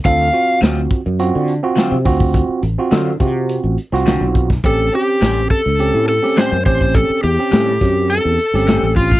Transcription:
<<
  \new Staff \with { instrumentName = "Electric slide guitar" } { \time 4/4 \key a \dorian \tempo 4 = 104 eis''4 r2. | r1 | a'8 g'4 a'4 a'8 bis'8 bis'8 | a'8 g'4. a'4. f'8 | }
  \new Staff \with { instrumentName = "Tine electric piano" } { \time 4/4 \key a \dorian <c' eis' a'>8 <c' eis' fis'>4~ <c' eis' fis'>16 r16 <c' eis' fis'>8 r16 <c' eis' fis'>8 r16 <c' eis' fis'>8~ | <c' eis' fis'>8 r16 <c' eis' fis'>8 r16 <c' eis' fis'>4 r16 <c' eis' fis'>4 r16 | <bis cis' g'>8 <bis cis' g'>4~ <bis cis' g'>16 r16 <bis cis' g'>8 r16 <bis cis' g'>8 r16 <bis cis' g'>8~ | <bis cis' g'>8 r16 <bis cis' g'>8 r16 <bis cis' g'>4 r16 <bis cis' g'>4 r16 | }
  \new Staff \with { instrumentName = "Clean electric guitar" } { \time 4/4 \key a \dorian r4 <d fis c' eis'>8 r4. <d fis c' eis'>8 r8 | r4 <d fis c' eis'>8 r4. <d fis c' eis'>8 r8 | r4 <a, g bis cis'>8 r4. <a, g bis cis'>8 r8 | r4 <a, g bis cis'>8 r4. <a, g bis cis'>8 r8 | }
  \new Staff \with { instrumentName = "Fretless electric bass" } { \clef bass \time 4/4 \key a \dorian d,8 r8 d,8 r16 fis,8 d8 r8 c16 d,8~ | d,16 r16 a,,16 r16 d8 c8. a,,16 r16 c,8 b,,8. | a,,8 r8 a,,8 r16 cis,8 a,8 r8 fis,16 a,,8~ | a,,16 r16 e,16 r16 a,8 fis,8. e,16 r16 g,,8 a,,8. | }
  \new DrumStaff \with { instrumentName = "Drums" } \drummode { \time 4/4 <hh bd>8 hh8 <hh sn>8 <hh bd>8 hh8 hh8 <hh sn>8 <hho bd>16 bd16 | <hh bd>8 hh8 <hh sn>8 <hh bd>8 hh8 hh16 sn16 <hh sn>8 <hh bd>16 <bd sn>16 | <hh bd>8 hh8 <hh sn>8 <hh bd>8 hh8 hh16 sn16 <hh sn>8 <hho bd>16 bd16 | <hh bd>8 hh8 <hh sn>8 <hh bd sn>8 hh8 hh16 sn16 <hh sn>8 <hho bd>16 <bd sn>16 | }
>>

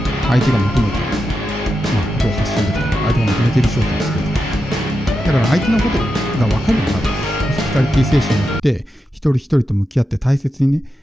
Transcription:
<<
  \new Staff \with { instrumentName = "Lead electric guitar" } { \time 4/4 \key aes \mixolydian \tempo 4 = 167 r8 fes'8 f'2 r4 | r2 fes''4 fes''8 ces''8 | ges'8 ees'4 r2 r8 | r2 fes''4 fes''8 ces''8 |
fes'8 aes'4 r2 aes'8 | bes'8 ees''8 f''2 ees''8 bes'8 | }
  \new Staff \with { instrumentName = "Distorted electric guitar" } { \clef bass \time 4/4 \key aes \mixolydian <des, aes, des>2.~ <des, aes, des>8 <aes, ees aes>8~ | <aes, ees aes>2.~ <aes, ees aes>8 <aes, ees aes>8~ | <aes, ees aes>2.~ <aes, ees aes>8 r8 | <des, aes, des>1 |
<des, aes, des>2.~ <des, aes, des>8 <aes, ees aes>8~ | <aes, ees aes>2.~ <aes, ees aes>8 <aes, ees aes>8 | }
  \new Staff \with { instrumentName = "Distorted electric guitar" } { \clef bass \time 4/4 \key aes \mixolydian <des, aes, des>8 <des, aes,>8 <des, aes, des>8 <des, aes,>8 <des, aes,>8 <des, aes, des>8 <des, aes,>8 <aes, ees aes>8 | <aes, ees aes>8 <aes, ees>8 <aes, ees aes>8 <aes, ees>8 <aes, ees>8 <aes, ees aes>8 <aes, ees>8 <aes, ees>8 | <aes, ees aes>8 <aes, ees>8 <aes, ees aes>8 <aes, ees>8 <aes, ees>8 <aes, ees aes>8 <aes, ees>8 <aes, ees>8 | <des, aes, des>8 <des, aes,>8 <des, aes, des>8 <des, aes,>8 <des, aes,>8 <des, aes, des>8 <des, aes,>8 <des, aes,>8 |
<des, aes, des>8 <des, aes,>8 <des, aes, des>8 <des, aes,>8 <des, aes,>8 <des, aes, des>8 <des, aes,>8 <aes, ees aes>8 | <aes, ees aes>8 <aes, ees>8 <aes, ees aes>8 <aes, ees>8 <aes, ees>8 <aes, ees aes>8 <aes, ees>8 <aes, ees>8 | }
  \new Staff \with { instrumentName = "Distorted electric guitar" } { \clef bass \time 4/4 \key aes \mixolydian <des, aes, des>8 <des, aes,>8 <des, aes, des>8 <des, aes,>8 <des, aes,>8 <des, aes, des>8 <des, aes,>8 <aes, ees aes>8 | <aes, ees aes>8 <aes, ees>8 <aes, ees aes>8 <aes, ees>8 <aes, ees>8 <aes, ees aes>8 <aes, ees>8 <aes, ees>8 | <aes, ees aes>8 <aes, ees>8 <aes, ees aes>8 <aes, ees>8 <aes, ees>8 <aes, ees aes>8 <aes, ees>8 <aes, ees>8 | <des, aes, des>8 <des, aes,>8 <des, aes, des>8 <des, aes,>8 <des, aes,>8 <des, aes, des>8 <des, aes,>8 <des, aes,>8 |
<des, aes, des>8 <des, aes,>8 <des, aes, des>8 <des, aes,>8 <des, aes,>8 <des, aes, des>8 <des, aes,>8 <aes, ees aes>8 | <aes, ees aes>8 <aes, ees>8 <aes, ees aes>8 <aes, ees>8 <aes, ees>8 <aes, ees aes>8 <aes, ees>8 <aes, ees>8 | }
  \new Staff \with { instrumentName = "Picked electric bass" } { \clef bass \time 4/4 \key aes \mixolydian des,,8 des,,8 bes,,8 des,,8 des,,4 bes,,8 aes,,8 | aes,,8 aes,,8 aes,,8 aes,,8 aes,,8 aes,,8 ees,,8 ges,,8 | aes,,8 aes,,8 ges,8 aes,,8 aes,,4 aes,8 aes,,8 | des,,8 des,,8 des,,8 des,,8 des,,8 des,,8 aes,,8 bes,,8 |
des,,8 des,,8 bes,,8 des,,8 des,,4 des,8 aes,,8 | aes,,8 aes,,8 aes,,8 aes,,8 aes,,8 aes,,8 ees,,8 ges,,8 | }
  \new DrumStaff \with { instrumentName = "Drums" } \drummode { \time 4/4 <cymc bd>8 <cymc bd>8 <cymc sn>8 cymc8 <cymc bd>8 <cymc bd>8 <cymc sn>8 <cymc bd>8 | cymc8 <cymc bd>8 <cymc sn>8 cymc8 <cymc bd>8 <cymc bd>8 <cymc sn>8 cymc8 | <cymc bd>8 <cymc bd>8 <cymc sn>8 cymc8 <cymc bd>8 <cymc bd>8 <cymc sn>8 cymc8 | <cymc bd>8 <cymc bd>8 <cymc sn>8 cymc8 <cymc bd>8 <cymc bd>8 <cymc sn>8 cymc8 |
<cymc bd>8 <cymc bd>8 <cymc sn>8 cymc8 <cymc bd>8 <cymc bd>8 <cymc sn>8 <cymc bd>8 | cymc8 <cymc bd>8 <cymc sn>8 cymc8 <cymc bd>8 <cymc bd>8 <cymc sn>8 cymc8 | }
>>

